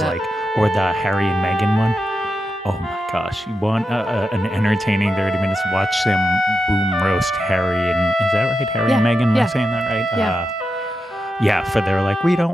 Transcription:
0.00 0.21 B4 loud
0.19 1.10 A4 loud
1.11 1.78 G4 loud
1.76 1.99 A4 loud
1.98 2.59 G4 loud
2.83 3.26 F4 medium
3.76 3.84 A4 medium
3.83 3.93 B4 medium
3.91 3.99 A4 medium
3.98 4.08 B4 medium
4.07 4.15 A4 medium
4.14 4.23 B4 medium
4.22 4.31 A4 medium
4.29 4.38 B4 medium
4.36 4.44 A4 medium
4.43 4.52 B4 medium
4.50 4.58 A4 medium
4.57 4.67 B4 medium
4.65 5.08 A4 loud
5.07 5.56 E5 loud
5.55 6.94 F#5 loud
6.92 7.39 D5 loud
7.40 8.79 E5 loud
8.78 9.22 D5 loud
9.23 10.62 E5 loud
10.61 10.97 B4 medium
11.12 12.43 G4 loud

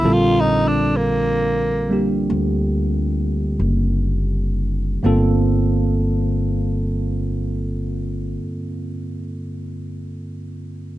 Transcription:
0.00 2.26 A#1 medium
0.00 1.91 A#3 soft
0.00 1.91 D4 soft
0.00 0.14 E4 medium
0.00 1.93 G4 soft
0.00 5.06 A#4 soft
0.04 5.02 D3 medium
0.04 1.88 G3 soft
0.04 5.04 C4 medium
0.04 5.03 F4 soft
0.04 5.04 A4 medium
0.13 0.42 F4 loud
0.40 0.69 D#4 medium
0.67 0.98 D4 medium
0.97 2.12 A#3 medium
1.89 5.03 G3 soft
1.89 5.03 A#3 soft
1.89 5.04 D4 soft
1.89 5.04 G4 soft
2.30 3.55 D2 medium
3.59 4.99 F#1 medium
5.03 8.35 G1 medium
5.03 8.38 G2 medium
5.03 8.38 D3 medium
5.03 8.39 A#3 medium
5.03 8.39 C4 medium
5.03 8.40 F4 medium
5.03 8.41 A4 medium

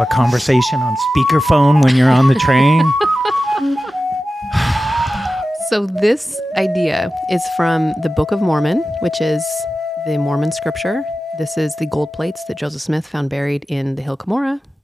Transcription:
0.08 0.22 A5 medium
0.23 0.30 G#5 medium
0.53 0.61 A5 medium
0.59 0.67 B5 medium
0.65 1.01 A5 medium
0.99 1.16 B5 medium
1.15 1.44 C#6 medium
1.45 1.74 B5 medium
1.75 1.82 G#5 medium
2.06 2.21 A5 medium
2.22 2.28 C#6 medium
2.37 2.86 B5 medium
2.84 3.01 C#6 medium
3.00 3.17 D#6 medium
3.16 3.29 B5 medium
3.30 3.45 C#6 medium
3.45 3.59 G#5 medium
3.60 3.76 C#4 medium
3.77 3.83 G#5 medium
3.92 4.24 F#5 medium
4.25 4.77 G#5 medium
4.75 4.94 A5 medium
4.92 5.08 A#5 medium
5.09 5.27 G#5 medium
5.26 5.44 F#5 medium
5.43 5.58 D#5 medium
5.59 5.67 E5 medium
5.95 6.04 D#5 medium
6.33 6.53 C#5 medium
6.51 6.91 D#5 medium
6.91 7.10 E5 soft
7.10 7.96 F#5 medium
7.99 12.56 E5 medium

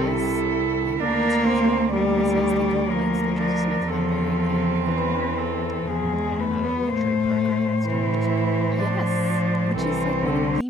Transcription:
0.00 1.01 C2 soft
0.00 0.52 C3 medium
0.00 0.95 A4 soft
0.07 1.01 E4 medium
0.99 3.88 D2 medium
0.99 1.90 A#3 medium
0.99 1.47 D4 medium
0.99 1.47 A#4 medium
1.45 1.93 C4 medium
1.45 1.92 C5 soft
1.92 2.91 G3 medium
1.92 2.42 A#3 medium
1.92 2.92 D5 soft
2.40 2.90 A3 soft
2.89 3.88 F3 medium
2.89 3.38 A#3 soft
2.89 3.37 A#4 soft
3.38 3.90 D4 soft
3.38 3.89 A#4 soft
3.87 5.83 E2 soft
3.87 4.89 F3 medium
3.87 6.38 C4 soft
3.87 4.78 A4 soft
4.87 5.89 E3 soft
4.87 5.40 B4 medium
5.38 5.90 A4 soft
5.87 6.66 E2 soft
5.87 6.14 F3 soft
5.87 6.41 G#4 soft
6.13 6.40 G#3 soft
6.38 6.65 A3 medium
6.38 6.89 B4 soft
6.63 6.90 B3 medium
6.89 9.78 A2 soft
6.89 7.86 A3 medium
6.89 7.15 C5 soft
7.15 7.40 C5 soft
7.40 7.64 C5 soft
7.64 7.87 C5 soft
7.86 8.83 E3 medium
7.86 8.81 E4 medium
7.86 8.11 C5 soft
8.11 8.35 C5 soft
8.35 8.57 C5 soft
8.57 8.81 C5 soft
8.80 9.76 F3 medium
8.80 9.74 D4 soft
8.80 9.04 C5 soft
9.04 9.28 C5 soft
9.28 9.52 C5 soft
9.52 9.76 C5 soft
9.75 10.61 C2 soft
9.75 10.24 E3 medium
9.75 10.61 C4 medium
9.75 10.01 A4 soft
10.00 10.25 C5 soft
10.23 10.61 D3 medium
10.23 10.49 A4 soft
10.47 10.61 C5 soft

